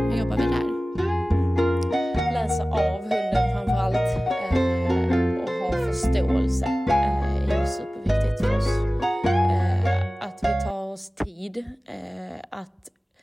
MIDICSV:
0, 0, Header, 1, 4, 480
1, 0, Start_track
1, 0, Key_signature, -5, "major"
1, 0, Tempo, 591133
1, 1743, Time_signature, 4, 2, 24, 8
1, 8693, End_track
2, 0, Start_track
2, 0, Title_t, "Resonator guitar played with a steel bar"
2, 0, Program_c, 0, 25
2, 0, Note_on_c, 0, 68, 71
2, 0, Note_on_c, 0, 72, 91
2, 280, Note_off_c, 0, 68, 0
2, 314, Note_on_c, 0, 65, 68
2, 319, Note_on_c, 0, 70, 86
2, 330, Note_off_c, 0, 72, 0
2, 756, Note_off_c, 0, 65, 0
2, 795, Note_on_c, 0, 65, 71
2, 800, Note_off_c, 0, 70, 0
2, 803, Note_on_c, 0, 68, 89
2, 1237, Note_off_c, 0, 65, 0
2, 1281, Note_on_c, 0, 65, 74
2, 1285, Note_off_c, 0, 68, 0
2, 1288, Note_on_c, 0, 70, 89
2, 1536, Note_off_c, 0, 65, 0
2, 1562, Note_on_c, 0, 75, 66
2, 1565, Note_off_c, 0, 70, 0
2, 1569, Note_on_c, 0, 78, 90
2, 1738, Note_off_c, 0, 75, 0
2, 1761, Note_off_c, 0, 78, 0
2, 1770, Note_on_c, 0, 70, 78
2, 1775, Note_on_c, 0, 77, 103
2, 2205, Note_off_c, 0, 70, 0
2, 2250, Note_on_c, 0, 70, 74
2, 2252, Note_on_c, 0, 75, 97
2, 2253, Note_off_c, 0, 77, 0
2, 2323, Note_off_c, 0, 70, 0
2, 2323, Note_off_c, 0, 75, 0
2, 2525, Note_on_c, 0, 75, 74
2, 2526, Note_on_c, 0, 78, 88
2, 2700, Note_off_c, 0, 75, 0
2, 2717, Note_on_c, 0, 70, 81
2, 2719, Note_off_c, 0, 78, 0
2, 2722, Note_on_c, 0, 78, 107
2, 2811, Note_off_c, 0, 78, 0
2, 2811, Note_on_c, 0, 77, 107
2, 3158, Note_off_c, 0, 70, 0
2, 3199, Note_off_c, 0, 77, 0
2, 3202, Note_on_c, 0, 75, 94
2, 3208, Note_on_c, 0, 70, 76
2, 3460, Note_off_c, 0, 70, 0
2, 3484, Note_off_c, 0, 75, 0
2, 3491, Note_on_c, 0, 70, 64
2, 3497, Note_on_c, 0, 73, 84
2, 3664, Note_off_c, 0, 70, 0
2, 3683, Note_off_c, 0, 73, 0
2, 3694, Note_on_c, 0, 69, 79
2, 3701, Note_on_c, 0, 72, 103
2, 3944, Note_off_c, 0, 69, 0
2, 3972, Note_off_c, 0, 72, 0
2, 3974, Note_on_c, 0, 66, 67
2, 3978, Note_on_c, 0, 70, 82
2, 4146, Note_off_c, 0, 66, 0
2, 4161, Note_off_c, 0, 70, 0
2, 4163, Note_on_c, 0, 65, 67
2, 4164, Note_on_c, 0, 69, 82
2, 4418, Note_off_c, 0, 65, 0
2, 4436, Note_off_c, 0, 69, 0
2, 4439, Note_on_c, 0, 72, 82
2, 4446, Note_on_c, 0, 69, 67
2, 4621, Note_off_c, 0, 69, 0
2, 4637, Note_off_c, 0, 72, 0
2, 4643, Note_on_c, 0, 65, 76
2, 4648, Note_on_c, 0, 69, 99
2, 5365, Note_off_c, 0, 65, 0
2, 5366, Note_off_c, 0, 69, 0
2, 5407, Note_on_c, 0, 77, 69
2, 5407, Note_on_c, 0, 81, 91
2, 5582, Note_off_c, 0, 77, 0
2, 5598, Note_on_c, 0, 77, 88
2, 5600, Note_off_c, 0, 81, 0
2, 5605, Note_on_c, 0, 80, 112
2, 6040, Note_off_c, 0, 77, 0
2, 6088, Note_off_c, 0, 80, 0
2, 6092, Note_on_c, 0, 73, 74
2, 6094, Note_on_c, 0, 77, 97
2, 6527, Note_off_c, 0, 73, 0
2, 6569, Note_on_c, 0, 71, 80
2, 6573, Note_off_c, 0, 77, 0
2, 6573, Note_on_c, 0, 75, 114
2, 6822, Note_off_c, 0, 71, 0
2, 6843, Note_off_c, 0, 75, 0
2, 6846, Note_on_c, 0, 73, 102
2, 6848, Note_on_c, 0, 70, 73
2, 7219, Note_off_c, 0, 73, 0
2, 7219, Note_on_c, 0, 71, 102
2, 7286, Note_off_c, 0, 70, 0
2, 7325, Note_on_c, 0, 82, 89
2, 7331, Note_off_c, 0, 71, 0
2, 7331, Note_on_c, 0, 78, 81
2, 7504, Note_off_c, 0, 78, 0
2, 7517, Note_off_c, 0, 82, 0
2, 7520, Note_on_c, 0, 80, 114
2, 7524, Note_on_c, 0, 77, 82
2, 7894, Note_off_c, 0, 80, 0
2, 7894, Note_on_c, 0, 78, 114
2, 7963, Note_off_c, 0, 77, 0
2, 8001, Note_off_c, 0, 78, 0
2, 8001, Note_on_c, 0, 78, 94
2, 8010, Note_on_c, 0, 73, 81
2, 8441, Note_off_c, 0, 78, 0
2, 8446, Note_off_c, 0, 73, 0
2, 8479, Note_on_c, 0, 77, 110
2, 8484, Note_on_c, 0, 73, 84
2, 8693, Note_off_c, 0, 73, 0
2, 8693, Note_off_c, 0, 77, 0
2, 8693, End_track
3, 0, Start_track
3, 0, Title_t, "Ukulele"
3, 0, Program_c, 1, 24
3, 0, Note_on_c, 1, 61, 84
3, 0, Note_on_c, 1, 65, 84
3, 0, Note_on_c, 1, 68, 81
3, 0, Note_on_c, 1, 70, 85
3, 83, Note_off_c, 1, 70, 0
3, 91, Note_off_c, 1, 65, 0
3, 93, Note_on_c, 1, 70, 48
3, 98, Note_off_c, 1, 61, 0
3, 98, Note_off_c, 1, 68, 0
3, 101, Note_on_c, 1, 65, 48
3, 108, Note_on_c, 1, 61, 39
3, 292, Note_off_c, 1, 61, 0
3, 297, Note_off_c, 1, 70, 0
3, 298, Note_on_c, 1, 68, 69
3, 299, Note_off_c, 1, 65, 0
3, 302, Note_on_c, 1, 61, 63
3, 308, Note_on_c, 1, 65, 69
3, 311, Note_on_c, 1, 70, 74
3, 1055, Note_off_c, 1, 65, 0
3, 1056, Note_off_c, 1, 68, 0
3, 1059, Note_off_c, 1, 70, 0
3, 1059, Note_on_c, 1, 70, 60
3, 1065, Note_off_c, 1, 61, 0
3, 1065, Note_on_c, 1, 65, 51
3, 1076, Note_on_c, 1, 61, 48
3, 1260, Note_off_c, 1, 61, 0
3, 1260, Note_off_c, 1, 70, 0
3, 1263, Note_off_c, 1, 65, 0
3, 1264, Note_on_c, 1, 68, 61
3, 1270, Note_on_c, 1, 61, 65
3, 1277, Note_on_c, 1, 65, 61
3, 1279, Note_on_c, 1, 70, 66
3, 1537, Note_off_c, 1, 70, 0
3, 1546, Note_off_c, 1, 68, 0
3, 1546, Note_on_c, 1, 70, 54
3, 1547, Note_off_c, 1, 65, 0
3, 1549, Note_off_c, 1, 61, 0
3, 1556, Note_on_c, 1, 65, 53
3, 1567, Note_on_c, 1, 61, 44
3, 1744, Note_off_c, 1, 70, 0
3, 1749, Note_off_c, 1, 65, 0
3, 1750, Note_off_c, 1, 61, 0
3, 1750, Note_on_c, 1, 75, 71
3, 1753, Note_on_c, 1, 66, 80
3, 1754, Note_on_c, 1, 70, 78
3, 1762, Note_on_c, 1, 78, 88
3, 2013, Note_off_c, 1, 78, 0
3, 2021, Note_off_c, 1, 70, 0
3, 2023, Note_on_c, 1, 78, 48
3, 2029, Note_off_c, 1, 75, 0
3, 2031, Note_off_c, 1, 66, 0
3, 2031, Note_on_c, 1, 70, 55
3, 2042, Note_on_c, 1, 66, 46
3, 2219, Note_off_c, 1, 66, 0
3, 2222, Note_off_c, 1, 78, 0
3, 2226, Note_off_c, 1, 70, 0
3, 2227, Note_on_c, 1, 75, 66
3, 2229, Note_on_c, 1, 66, 71
3, 2237, Note_on_c, 1, 70, 67
3, 2244, Note_on_c, 1, 78, 71
3, 2980, Note_off_c, 1, 78, 0
3, 2988, Note_off_c, 1, 75, 0
3, 2989, Note_off_c, 1, 66, 0
3, 2989, Note_off_c, 1, 70, 0
3, 2989, Note_on_c, 1, 78, 64
3, 2998, Note_on_c, 1, 70, 57
3, 3003, Note_on_c, 1, 66, 42
3, 3177, Note_on_c, 1, 75, 59
3, 3179, Note_off_c, 1, 66, 0
3, 3181, Note_off_c, 1, 70, 0
3, 3186, Note_off_c, 1, 78, 0
3, 3189, Note_on_c, 1, 66, 62
3, 3191, Note_on_c, 1, 70, 64
3, 3196, Note_on_c, 1, 78, 72
3, 3449, Note_off_c, 1, 78, 0
3, 3453, Note_off_c, 1, 70, 0
3, 3458, Note_on_c, 1, 78, 52
3, 3460, Note_off_c, 1, 66, 0
3, 3463, Note_off_c, 1, 75, 0
3, 3463, Note_on_c, 1, 70, 52
3, 3470, Note_on_c, 1, 66, 45
3, 3659, Note_off_c, 1, 70, 0
3, 3660, Note_off_c, 1, 78, 0
3, 3662, Note_on_c, 1, 72, 77
3, 3666, Note_off_c, 1, 66, 0
3, 3669, Note_on_c, 1, 60, 79
3, 3670, Note_on_c, 1, 69, 82
3, 3671, Note_on_c, 1, 77, 79
3, 3928, Note_off_c, 1, 77, 0
3, 3934, Note_off_c, 1, 69, 0
3, 3938, Note_on_c, 1, 77, 56
3, 3943, Note_off_c, 1, 60, 0
3, 3944, Note_on_c, 1, 69, 44
3, 3946, Note_off_c, 1, 72, 0
3, 3953, Note_on_c, 1, 60, 43
3, 4124, Note_off_c, 1, 60, 0
3, 4129, Note_on_c, 1, 72, 60
3, 4131, Note_off_c, 1, 69, 0
3, 4134, Note_on_c, 1, 60, 61
3, 4138, Note_off_c, 1, 77, 0
3, 4141, Note_on_c, 1, 69, 66
3, 4147, Note_on_c, 1, 77, 69
3, 4892, Note_off_c, 1, 69, 0
3, 4896, Note_off_c, 1, 77, 0
3, 4896, Note_on_c, 1, 77, 56
3, 4900, Note_off_c, 1, 72, 0
3, 4902, Note_off_c, 1, 60, 0
3, 4904, Note_on_c, 1, 69, 50
3, 4912, Note_on_c, 1, 60, 44
3, 5093, Note_off_c, 1, 60, 0
3, 5098, Note_off_c, 1, 69, 0
3, 5099, Note_off_c, 1, 77, 0
3, 5099, Note_on_c, 1, 72, 52
3, 5103, Note_on_c, 1, 60, 61
3, 5108, Note_on_c, 1, 69, 60
3, 5114, Note_on_c, 1, 77, 62
3, 5372, Note_off_c, 1, 77, 0
3, 5376, Note_off_c, 1, 69, 0
3, 5382, Note_on_c, 1, 77, 53
3, 5385, Note_off_c, 1, 72, 0
3, 5385, Note_on_c, 1, 69, 44
3, 5387, Note_off_c, 1, 60, 0
3, 5399, Note_on_c, 1, 60, 46
3, 5577, Note_off_c, 1, 60, 0
3, 5578, Note_on_c, 1, 71, 78
3, 5581, Note_on_c, 1, 65, 85
3, 5582, Note_off_c, 1, 77, 0
3, 5584, Note_off_c, 1, 69, 0
3, 5587, Note_on_c, 1, 68, 83
3, 5588, Note_on_c, 1, 73, 92
3, 5851, Note_off_c, 1, 73, 0
3, 5861, Note_off_c, 1, 68, 0
3, 5861, Note_on_c, 1, 73, 54
3, 5864, Note_off_c, 1, 71, 0
3, 5866, Note_off_c, 1, 65, 0
3, 5871, Note_on_c, 1, 68, 47
3, 5879, Note_on_c, 1, 65, 45
3, 6062, Note_off_c, 1, 73, 0
3, 6064, Note_off_c, 1, 65, 0
3, 6067, Note_off_c, 1, 68, 0
3, 6069, Note_on_c, 1, 71, 60
3, 6074, Note_on_c, 1, 65, 65
3, 6084, Note_on_c, 1, 68, 70
3, 6085, Note_on_c, 1, 73, 69
3, 6830, Note_off_c, 1, 71, 0
3, 6831, Note_off_c, 1, 68, 0
3, 6836, Note_off_c, 1, 73, 0
3, 6836, Note_on_c, 1, 73, 56
3, 6841, Note_on_c, 1, 68, 50
3, 6847, Note_off_c, 1, 65, 0
3, 6851, Note_on_c, 1, 65, 45
3, 7020, Note_off_c, 1, 65, 0
3, 7020, Note_off_c, 1, 73, 0
3, 7023, Note_on_c, 1, 71, 59
3, 7026, Note_off_c, 1, 68, 0
3, 7030, Note_on_c, 1, 65, 63
3, 7035, Note_on_c, 1, 68, 69
3, 7037, Note_on_c, 1, 73, 64
3, 7294, Note_off_c, 1, 73, 0
3, 7304, Note_on_c, 1, 73, 55
3, 7307, Note_off_c, 1, 68, 0
3, 7307, Note_off_c, 1, 71, 0
3, 7310, Note_off_c, 1, 65, 0
3, 7317, Note_on_c, 1, 68, 50
3, 7321, Note_on_c, 1, 65, 42
3, 7495, Note_off_c, 1, 65, 0
3, 7498, Note_on_c, 1, 70, 91
3, 7501, Note_off_c, 1, 73, 0
3, 7504, Note_off_c, 1, 68, 0
3, 7504, Note_on_c, 1, 65, 79
3, 7507, Note_on_c, 1, 66, 86
3, 7511, Note_on_c, 1, 73, 89
3, 7781, Note_off_c, 1, 73, 0
3, 7785, Note_off_c, 1, 70, 0
3, 7788, Note_off_c, 1, 65, 0
3, 7789, Note_off_c, 1, 66, 0
3, 7790, Note_on_c, 1, 73, 57
3, 7799, Note_on_c, 1, 66, 49
3, 7809, Note_on_c, 1, 65, 45
3, 7975, Note_off_c, 1, 66, 0
3, 7979, Note_on_c, 1, 70, 64
3, 7985, Note_off_c, 1, 65, 0
3, 7987, Note_off_c, 1, 73, 0
3, 7989, Note_on_c, 1, 66, 66
3, 7996, Note_on_c, 1, 73, 73
3, 8693, Note_off_c, 1, 66, 0
3, 8693, Note_off_c, 1, 70, 0
3, 8693, Note_off_c, 1, 73, 0
3, 8693, End_track
4, 0, Start_track
4, 0, Title_t, "Upright bass"
4, 0, Program_c, 2, 32
4, 0, Note_on_c, 2, 34, 104
4, 443, Note_off_c, 2, 34, 0
4, 774, Note_on_c, 2, 41, 89
4, 961, Note_off_c, 2, 41, 0
4, 1059, Note_on_c, 2, 41, 104
4, 1502, Note_off_c, 2, 41, 0
4, 1741, Note_on_c, 2, 39, 112
4, 2366, Note_off_c, 2, 39, 0
4, 2698, Note_on_c, 2, 34, 85
4, 2884, Note_off_c, 2, 34, 0
4, 2980, Note_on_c, 2, 34, 93
4, 3422, Note_off_c, 2, 34, 0
4, 3658, Note_on_c, 2, 41, 98
4, 4285, Note_off_c, 2, 41, 0
4, 4618, Note_on_c, 2, 36, 86
4, 4804, Note_off_c, 2, 36, 0
4, 4901, Note_on_c, 2, 36, 95
4, 5344, Note_off_c, 2, 36, 0
4, 5576, Note_on_c, 2, 37, 103
4, 6203, Note_off_c, 2, 37, 0
4, 6544, Note_on_c, 2, 32, 96
4, 6728, Note_off_c, 2, 32, 0
4, 6820, Note_on_c, 2, 32, 100
4, 7263, Note_off_c, 2, 32, 0
4, 7502, Note_on_c, 2, 42, 102
4, 8127, Note_off_c, 2, 42, 0
4, 8466, Note_on_c, 2, 37, 95
4, 8649, Note_off_c, 2, 37, 0
4, 8693, End_track
0, 0, End_of_file